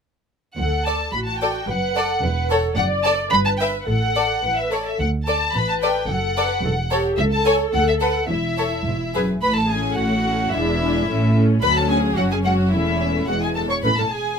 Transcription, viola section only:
0, 0, Header, 1, 2, 480
1, 0, Start_track
1, 0, Key_signature, 2, "major"
1, 0, Tempo, 549451
1, 515, Time_signature, 2, 2, 24, 8
1, 6277, Key_signature, 3, "major"
1, 6753, Tempo, 566038
1, 8193, Tempo, 551978
1, 12507, End_track
2, 0, Start_track
2, 0, Title_t, "Viola section"
2, 0, Program_c, 0, 48
2, 511, Note_on_c, 0, 69, 45
2, 960, Note_off_c, 0, 69, 0
2, 999, Note_on_c, 0, 66, 43
2, 1465, Note_off_c, 0, 66, 0
2, 1472, Note_on_c, 0, 71, 50
2, 1709, Note_on_c, 0, 69, 41
2, 1710, Note_off_c, 0, 71, 0
2, 1944, Note_on_c, 0, 71, 52
2, 1946, Note_off_c, 0, 69, 0
2, 2181, Note_on_c, 0, 69, 47
2, 2182, Note_off_c, 0, 71, 0
2, 2414, Note_on_c, 0, 74, 62
2, 2420, Note_off_c, 0, 69, 0
2, 2888, Note_off_c, 0, 74, 0
2, 2902, Note_on_c, 0, 71, 53
2, 3385, Note_off_c, 0, 71, 0
2, 3385, Note_on_c, 0, 69, 44
2, 3826, Note_off_c, 0, 69, 0
2, 3877, Note_on_c, 0, 71, 46
2, 4105, Note_off_c, 0, 71, 0
2, 4120, Note_on_c, 0, 69, 37
2, 4366, Note_off_c, 0, 69, 0
2, 4850, Note_on_c, 0, 71, 54
2, 5293, Note_off_c, 0, 71, 0
2, 5330, Note_on_c, 0, 69, 47
2, 5565, Note_off_c, 0, 69, 0
2, 5568, Note_on_c, 0, 71, 55
2, 5798, Note_off_c, 0, 71, 0
2, 5807, Note_on_c, 0, 69, 53
2, 5877, Note_off_c, 0, 69, 0
2, 6041, Note_on_c, 0, 67, 50
2, 6274, Note_off_c, 0, 67, 0
2, 6279, Note_on_c, 0, 69, 62
2, 7234, Note_off_c, 0, 69, 0
2, 7239, Note_on_c, 0, 64, 42
2, 7946, Note_off_c, 0, 64, 0
2, 8433, Note_on_c, 0, 61, 37
2, 8434, Note_on_c, 0, 57, 34
2, 8903, Note_off_c, 0, 61, 0
2, 8904, Note_off_c, 0, 57, 0
2, 8913, Note_on_c, 0, 57, 36
2, 8914, Note_on_c, 0, 61, 35
2, 9149, Note_off_c, 0, 57, 0
2, 9150, Note_off_c, 0, 61, 0
2, 9154, Note_on_c, 0, 62, 40
2, 9156, Note_on_c, 0, 56, 41
2, 9387, Note_off_c, 0, 62, 0
2, 9388, Note_off_c, 0, 56, 0
2, 9397, Note_on_c, 0, 62, 44
2, 9398, Note_on_c, 0, 56, 45
2, 9629, Note_off_c, 0, 56, 0
2, 9629, Note_off_c, 0, 62, 0
2, 9631, Note_on_c, 0, 61, 43
2, 9632, Note_on_c, 0, 57, 41
2, 9857, Note_off_c, 0, 61, 0
2, 9859, Note_off_c, 0, 57, 0
2, 9868, Note_on_c, 0, 61, 41
2, 9870, Note_on_c, 0, 57, 41
2, 10098, Note_off_c, 0, 61, 0
2, 10101, Note_off_c, 0, 57, 0
2, 10109, Note_on_c, 0, 61, 51
2, 10110, Note_on_c, 0, 54, 49
2, 10550, Note_off_c, 0, 61, 0
2, 10551, Note_off_c, 0, 54, 0
2, 10585, Note_on_c, 0, 54, 44
2, 10586, Note_on_c, 0, 61, 44
2, 10655, Note_off_c, 0, 54, 0
2, 10826, Note_on_c, 0, 56, 37
2, 10896, Note_off_c, 0, 56, 0
2, 11055, Note_off_c, 0, 61, 0
2, 11064, Note_on_c, 0, 57, 41
2, 11064, Note_on_c, 0, 61, 40
2, 11538, Note_off_c, 0, 57, 0
2, 11538, Note_off_c, 0, 61, 0
2, 11548, Note_on_c, 0, 56, 40
2, 11548, Note_on_c, 0, 59, 39
2, 11857, Note_off_c, 0, 56, 0
2, 11857, Note_off_c, 0, 59, 0
2, 12033, Note_on_c, 0, 57, 47
2, 12035, Note_on_c, 0, 61, 45
2, 12081, Note_off_c, 0, 57, 0
2, 12083, Note_off_c, 0, 61, 0
2, 12159, Note_on_c, 0, 57, 32
2, 12160, Note_on_c, 0, 61, 31
2, 12206, Note_off_c, 0, 57, 0
2, 12207, Note_off_c, 0, 61, 0
2, 12507, End_track
0, 0, End_of_file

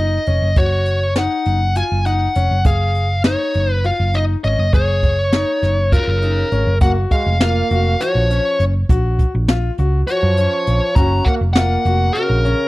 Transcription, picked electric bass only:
0, 0, Header, 1, 2, 480
1, 0, Start_track
1, 0, Key_signature, 6, "major"
1, 0, Tempo, 594059
1, 458, Time_signature, 7, 3, 24, 8
1, 10241, End_track
2, 0, Start_track
2, 0, Title_t, "Picked electric bass"
2, 0, Program_c, 0, 34
2, 0, Note_on_c, 0, 30, 73
2, 138, Note_off_c, 0, 30, 0
2, 222, Note_on_c, 0, 29, 84
2, 314, Note_off_c, 0, 29, 0
2, 341, Note_on_c, 0, 30, 79
2, 434, Note_off_c, 0, 30, 0
2, 456, Note_on_c, 0, 30, 77
2, 1022, Note_off_c, 0, 30, 0
2, 1183, Note_on_c, 0, 30, 84
2, 1464, Note_off_c, 0, 30, 0
2, 1548, Note_on_c, 0, 30, 70
2, 1828, Note_off_c, 0, 30, 0
2, 1908, Note_on_c, 0, 29, 84
2, 2000, Note_off_c, 0, 29, 0
2, 2028, Note_on_c, 0, 30, 85
2, 2121, Note_off_c, 0, 30, 0
2, 2140, Note_on_c, 0, 30, 85
2, 2706, Note_off_c, 0, 30, 0
2, 2871, Note_on_c, 0, 30, 84
2, 3152, Note_off_c, 0, 30, 0
2, 3230, Note_on_c, 0, 30, 80
2, 3511, Note_off_c, 0, 30, 0
2, 3591, Note_on_c, 0, 32, 86
2, 3684, Note_off_c, 0, 32, 0
2, 3707, Note_on_c, 0, 30, 79
2, 3801, Note_off_c, 0, 30, 0
2, 3825, Note_on_c, 0, 30, 83
2, 4390, Note_off_c, 0, 30, 0
2, 4546, Note_on_c, 0, 30, 88
2, 4829, Note_off_c, 0, 30, 0
2, 4907, Note_on_c, 0, 30, 70
2, 5190, Note_off_c, 0, 30, 0
2, 5268, Note_on_c, 0, 32, 78
2, 5362, Note_off_c, 0, 32, 0
2, 5388, Note_on_c, 0, 30, 82
2, 5483, Note_off_c, 0, 30, 0
2, 5507, Note_on_c, 0, 30, 86
2, 5696, Note_off_c, 0, 30, 0
2, 5868, Note_on_c, 0, 29, 77
2, 6150, Note_off_c, 0, 29, 0
2, 6228, Note_on_c, 0, 29, 86
2, 6416, Note_off_c, 0, 29, 0
2, 6587, Note_on_c, 0, 34, 78
2, 6775, Note_off_c, 0, 34, 0
2, 6946, Note_on_c, 0, 30, 86
2, 7135, Note_off_c, 0, 30, 0
2, 7186, Note_on_c, 0, 34, 86
2, 7467, Note_off_c, 0, 34, 0
2, 7551, Note_on_c, 0, 34, 85
2, 7830, Note_off_c, 0, 34, 0
2, 7908, Note_on_c, 0, 37, 83
2, 8094, Note_off_c, 0, 37, 0
2, 8265, Note_on_c, 0, 42, 88
2, 8452, Note_off_c, 0, 42, 0
2, 8626, Note_on_c, 0, 34, 83
2, 8718, Note_off_c, 0, 34, 0
2, 8857, Note_on_c, 0, 30, 94
2, 9046, Note_off_c, 0, 30, 0
2, 9219, Note_on_c, 0, 29, 75
2, 9500, Note_off_c, 0, 29, 0
2, 9577, Note_on_c, 0, 29, 94
2, 9765, Note_off_c, 0, 29, 0
2, 9936, Note_on_c, 0, 34, 77
2, 10124, Note_off_c, 0, 34, 0
2, 10241, End_track
0, 0, End_of_file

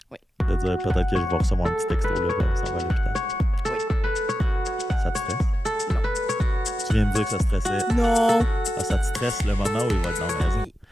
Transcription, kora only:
0, 0, Header, 1, 2, 480
1, 0, Start_track
1, 0, Key_signature, 3, "minor"
1, 0, Tempo, 500000
1, 386, Time_signature, 4, 2, 24, 8
1, 10219, End_track
2, 0, Start_track
2, 0, Title_t, "Kora"
2, 0, Program_c, 0, 46
2, 385, Note_on_c, 0, 66, 68
2, 866, Note_on_c, 0, 78, 70
2, 1105, Note_on_c, 0, 73, 69
2, 1585, Note_on_c, 0, 69, 68
2, 1789, Note_off_c, 0, 66, 0
2, 1792, Note_off_c, 0, 78, 0
2, 1822, Note_off_c, 0, 69, 0
2, 1826, Note_on_c, 0, 69, 76
2, 1959, Note_on_c, 0, 71, 92
2, 2196, Note_off_c, 0, 73, 0
2, 2200, Note_on_c, 0, 73, 69
2, 2303, Note_on_c, 0, 66, 71
2, 2785, Note_on_c, 0, 78, 73
2, 3021, Note_off_c, 0, 73, 0
2, 3025, Note_on_c, 0, 73, 71
2, 3091, Note_off_c, 0, 69, 0
2, 3139, Note_off_c, 0, 71, 0
2, 3505, Note_on_c, 0, 69, 69
2, 3706, Note_off_c, 0, 66, 0
2, 3711, Note_off_c, 0, 78, 0
2, 3739, Note_off_c, 0, 69, 0
2, 3743, Note_on_c, 0, 69, 74
2, 3875, Note_on_c, 0, 71, 88
2, 4113, Note_off_c, 0, 73, 0
2, 4117, Note_on_c, 0, 73, 68
2, 4224, Note_on_c, 0, 66, 70
2, 4704, Note_on_c, 0, 78, 70
2, 4941, Note_off_c, 0, 73, 0
2, 4945, Note_on_c, 0, 73, 72
2, 5008, Note_off_c, 0, 69, 0
2, 5056, Note_off_c, 0, 71, 0
2, 5426, Note_on_c, 0, 69, 68
2, 5628, Note_off_c, 0, 66, 0
2, 5630, Note_off_c, 0, 78, 0
2, 5662, Note_off_c, 0, 69, 0
2, 5665, Note_on_c, 0, 69, 76
2, 5799, Note_on_c, 0, 71, 87
2, 6035, Note_off_c, 0, 73, 0
2, 6039, Note_on_c, 0, 73, 69
2, 6145, Note_on_c, 0, 66, 71
2, 6626, Note_on_c, 0, 78, 74
2, 6861, Note_off_c, 0, 73, 0
2, 6865, Note_on_c, 0, 73, 72
2, 6930, Note_off_c, 0, 69, 0
2, 6979, Note_off_c, 0, 71, 0
2, 7341, Note_off_c, 0, 66, 0
2, 7345, Note_on_c, 0, 66, 69
2, 7552, Note_off_c, 0, 78, 0
2, 7584, Note_on_c, 0, 69, 91
2, 7717, Note_on_c, 0, 78, 70
2, 7954, Note_off_c, 0, 69, 0
2, 7958, Note_on_c, 0, 69, 72
2, 7966, Note_off_c, 0, 73, 0
2, 8063, Note_off_c, 0, 66, 0
2, 8067, Note_on_c, 0, 66, 71
2, 8543, Note_off_c, 0, 78, 0
2, 8546, Note_on_c, 0, 78, 76
2, 8787, Note_on_c, 0, 73, 71
2, 9223, Note_off_c, 0, 69, 0
2, 9266, Note_on_c, 0, 69, 67
2, 9470, Note_off_c, 0, 66, 0
2, 9473, Note_off_c, 0, 78, 0
2, 9504, Note_off_c, 0, 69, 0
2, 9508, Note_on_c, 0, 69, 74
2, 9640, Note_on_c, 0, 71, 89
2, 9875, Note_off_c, 0, 73, 0
2, 9878, Note_on_c, 0, 73, 70
2, 9986, Note_on_c, 0, 66, 71
2, 10219, Note_off_c, 0, 66, 0
2, 10219, Note_off_c, 0, 69, 0
2, 10219, Note_off_c, 0, 71, 0
2, 10219, Note_off_c, 0, 73, 0
2, 10219, End_track
0, 0, End_of_file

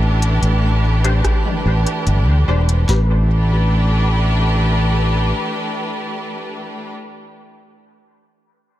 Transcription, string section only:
0, 0, Header, 1, 2, 480
1, 0, Start_track
1, 0, Key_signature, 0, "minor"
1, 0, Tempo, 821918
1, 1688, Time_signature, 4, 2, 24, 8
1, 5139, End_track
2, 0, Start_track
2, 0, Title_t, "String section"
2, 0, Program_c, 0, 48
2, 0, Note_on_c, 0, 52, 75
2, 0, Note_on_c, 0, 57, 67
2, 0, Note_on_c, 0, 62, 91
2, 0, Note_on_c, 0, 67, 76
2, 0, Note_on_c, 0, 71, 73
2, 1679, Note_off_c, 0, 52, 0
2, 1686, Note_on_c, 0, 52, 77
2, 1687, Note_off_c, 0, 57, 0
2, 1687, Note_off_c, 0, 62, 0
2, 1688, Note_off_c, 0, 67, 0
2, 1688, Note_off_c, 0, 71, 0
2, 1758, Note_on_c, 0, 57, 77
2, 1835, Note_on_c, 0, 62, 74
2, 1905, Note_on_c, 0, 67, 72
2, 1974, Note_on_c, 0, 71, 74
2, 4050, Note_off_c, 0, 57, 0
2, 4050, Note_off_c, 0, 71, 0
2, 4051, Note_off_c, 0, 52, 0
2, 4052, Note_off_c, 0, 62, 0
2, 4052, Note_off_c, 0, 67, 0
2, 5139, End_track
0, 0, End_of_file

